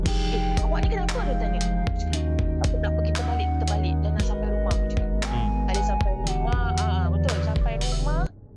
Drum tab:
CC |x---------------|----------------|
HH |x-x-x-x-x-x-x-x-|x-x-x-x-x-x-x-o-|
CP |----x-------x---|----x-------x---|
BD |o-oo---o-oo-----|o-oo---o-o---o--|